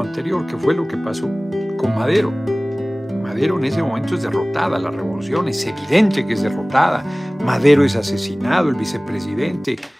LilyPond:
\new Staff \with { instrumentName = "Nylon-string guitar" } { \clef bass \time 6/8 \key g \major \tempo 4. = 63 << { r4 g'4 r4 | r4 g'4 r4 | r4 g'4 r4 | r4 b8 r4 a8 |
r4 b4 r4 | } \\ { e8 b4 b8 g8 g'8 | a,8 c'4 c'8 g8 g'8 | a,8 cis'4 cis'8 g8 g'8 | d8 g8 g8 d8 fis8 fis8 |
g,8 g4 d8 b8 g8 | } >> }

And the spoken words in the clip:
anterior, que fue lo que pasó con Madero. Madero en ese momento es derrotada, la revolución es evidente que es derrotada. Madero es asesinado, el vicepresidente